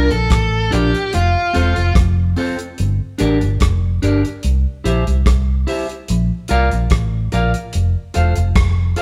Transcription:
Already playing: C2 A#4
0.11 A#1 A4, closed hi-hat
0.30 A1, kick, cross-stick, closed hi-hat
0.71 A#1 D4 F4 G4 A#4 D5, closed hi-hat
0.95 closed hi-hat
1.13 F1 F4, closed hi-hat
1.53 E1 C4 F4 A4 C5, closed hi-hat
1.76 F1, closed hi-hat
1.95 F1, kick, cross-stick, closed hi-hat
2.36 C4 F4 A4 C5, open hi-hat
2.59 closed hi-hat
2.78 G1, closed hi-hat
3.18 A1 D4 G4 A#4 D5, closed hi-hat
3.41 G1, closed hi-hat
3.60 F1, kick, cross-stick, closed hi-hat
4.02 G1 D4 G4 A#4 D5, closed hi-hat
4.25 closed hi-hat
4.43 C2, closed hi-hat
4.84 A#1 E4 G4 C5 E5, closed hi-hat
5.07 C2, closed hi-hat
5.26 C2, kick, cross-stick, closed hi-hat
5.67 E4 G4 C5 E5, open hi-hat
5.89 closed hi-hat
6.08 A#1, closed hi-hat
6.48 C2 F4 A#4 D5 F5, closed hi-hat
6.71 A#1, closed hi-hat
6.90 A1, kick, cross-stick, closed hi-hat
7.32 A#1 F4 A#4 D5 F5, closed hi-hat
7.54 closed hi-hat
7.73 F1, closed hi-hat
8.14 E1 F4 A4 C5 F5, closed hi-hat
8.36 F1, closed hi-hat
8.56 F1, kick, cross-stick, closed hi-hat
8.96 F4 A4 C5 F5, closed hi-hat

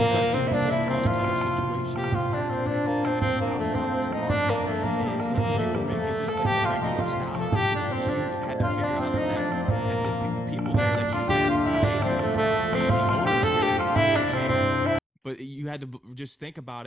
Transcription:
Already playing: C2 A#3 C4 D4 F4 G4
0.00 C3 A#3 A#4
0.11 C5
0.16 G3, bodhran
0.23 A#4
0.33 C3 C4
0.48 D4 E4, bodhran
0.52 G3 D4 D5
0.61 bodhran
0.70 C3 E4 E5
0.86 G3 C4 C5, bodhran
1.05 F1 F2 F4 F5, bodhran
1.24 C3, bodhran
1.41 C4, bodhran
1.58 C3, bodhran
1.69 bodhran
1.78 A3
1.95 C4 G4 G5, bodhran
2.04 bodhran
2.12 A#2 F4 F5, bodhran
2.32 D4 D5
2.49 A#3 C4 D4 C5
2.66 A#3 C4 D4 D5, bodhran
2.87 A#3
3.03 A#3 C4 D4 C5, bodhran
3.20 F2 C4 C5, bodhran
3.41 A#3 A#4
3.59 F3 A3 C4 A4
3.69 D4
3.74 F3 A3 C4 C5, bodhran
4.12 F3 A3 C4 D#4 D#5, bodhran
4.29 G2 D4 D5, bodhran
4.48 A#3 A#4
4.66 F3 G3 A3 A#3 A4
4.83 F3 G3 A#3 A#4, bodhran
5.03 G3 G4
5.19 F3 G3 A#3 A#4, bodhran
5.34 A#3 C4 A#4, bodhran
5.38 F2 A#3
5.53 G4
5.58 A3 A4
5.74 F3 G3 A3 C4 G4, bodhran
5.85 A#3
5.91 F3 A3 C4 A4, bodhran
6.27 F3 A3 C4 A4 A5, bodhran
6.37 bodhran
6.43 C2 G4 G5, bodhran
6.64 F4 F5
6.80 F3 A3 C4 D#4 D#5
6.95 F3 F4 G5, bodhran
6.99 A3 C4 F4 F5
7.35 F3 A3 C4 A4 A5, bodhran
7.53 G2 G4 G5, bodhran
7.72 D4 D5
7.90 G3 A#3 C4 D4 C5
8.06 G3 A#3 D4 D5, bodhran
8.43 G3 A#3 D4, bodhran
8.60 F2 F4 F5, bodhran
8.80 D4 D5
8.98 F3 A3 C4 C5
9.14 F3 A3 C4 D#4 D#5, bodhran
9.18 D#4
9.36 D4 D5
9.52 F3 A3 C4, bodhran
9.63 C4
9.68 A#2 A#3 A#4, bodhran
10.05 F3 A#3 D4, bodhran
10.21 F3 A#3 D4, bodhran
10.59 F3 A#3 D4, bodhran
10.66 bodhran
10.74 G1 G2 D4 D5, bodhran
10.95 G3 A#3 D4, bodhran
11.12 G3 A#3 D4 F4 F5, bodhran
11.28 D2 G4 G5, bodhran
11.48 G3 A#3 D4 F4 F5
11.62 G3 F4 E5
11.67 A#3 D4 E4
11.73 F4, bodhran
11.81 F1 F2 D4 D5, bodhran
12.02 F3 G3 A3 C4 C5, bodhran
12.19 F3 G3 A3 A4, bodhran
12.36 C2 A3 A4, bodhran
12.55 F3 G3 A3
12.71 F3 G3 A3 C4 C5, bodhran
12.81 bodhran
12.89 A#1 A#2 F4 F5, bodhran
13.09 G3 A#3 D4 F4 F5, bodhran
13.25 G3 A#3 D4 G4 G5, bodhran
13.41 F2 A4 A5, bodhran
13.61 G3 A#3 D4 G4 G5
13.78 G3 A#3 D4 F4 F5, bodhran
13.95 C2 C3 E4 E5, bodhran
14.14 C4 D4 E4 D5, bodhran
14.32 C4 D4 E4, bodhran
14.48 G2 C4 C5, bodhran
14.70 C4 D4 E4
14.86 C4 D4 E4 E5, bodhran
14.95 bodhran

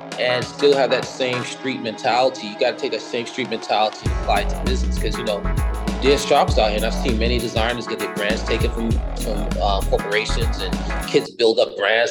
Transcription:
Already playing: E3 C#4 G#4, riser
0.11 E1, snare, closed hi-hat
0.29 B3 C#4 E4 G#4
0.42 kick, snare, closed hi-hat
0.59 E1 B3 C#4 E4 G#4, closed hi-hat
0.72 G#1, snare, closed hi-hat
0.90 B3 C#4 E4 G#4
1.03 kick, snare, closed hi-hat
1.33 B3 C#4 E4 C#5, snare, closed hi-hat
1.36 closed hi-hat
1.39 closed hi-hat
1.41 closed hi-hat
1.47 closed hi-hat
1.63 D#4
2.84 swell
3.45 high tom
3.62 high tom
3.93 mid tom
4.06 F#1 F#3 A3 E4 F#4 G#4, kick, closed hi-hat, crash, impact, shaker
4.23 closed hi-hat
4.36 closed hi-hat, shaker
4.54 shaker
4.66 B1, snare, shaker
4.84 snare
4.97 F#1, closed hi-hat, shaker
5.14 A3 E4 F#4 G#4, snare, shaker
5.27 closed hi-hat, shaker
5.44 F#1 A3 E4 F#4 G#4
5.57 A1 A3 E4 F#4 G#4, kick, closed hi-hat, shaker
5.74 closed hi-hat, shaker
5.88 snare, closed hi-hat, shaker
6.05 A3 E4 F#4 G#4, closed hi-hat
6.11 closed hi-hat
6.18 closed hi-hat, shaker
6.36 shaker
6.48 F#1 F#4, kick, closed hi-hat, shaker
6.78 closed hi-hat, shaker
6.97 shaker
7.09 B1, snare, shaker
7.26 snare
7.39 closed hi-hat, shaker
7.45 closed hi-hat
7.49 closed hi-hat
7.56 A3 E4 F#4 G#4, kick, snare, closed hi-hat, shaker
7.59 closed hi-hat
7.65 closed hi-hat
7.69 closed hi-hat, shaker
7.87 A3 E4 F#4 G#4
7.99 A3 E4 F#4 G#4, closed hi-hat, shaker
8.17 snare, closed hi-hat, shaker
8.30 A1, snare, closed hi-hat, shaker
8.47 A3 E4 F#4 G#4
8.54 closed hi-hat
8.60 E1, kick, closed hi-hat, shaker
8.77 shaker
8.90 E1 E3 C#4 G#4, kick, closed hi-hat, shaker
9.21 closed hi-hat, shaker
9.37 shaker
9.51 G#1, snare, shaker
9.69 snare
9.81 E1, closed hi-hat, shaker
9.98 B3 C#4 E4 G#4, snare, shaker
10.12 closed hi-hat, shaker
10.29 E1 B3 C#4 E4 G#4
10.41 G#1 B3 C#4 E4 G#4, kick, closed hi-hat, shaker
10.59 closed hi-hat, shaker
10.72 snare, closed hi-hat, shaker
10.89 B3 C#4 E4 G#4, closed hi-hat
10.96 closed hi-hat
11.00 closed hi-hat, shaker
11.03 closed hi-hat
11.07 closed hi-hat
11.20 shaker

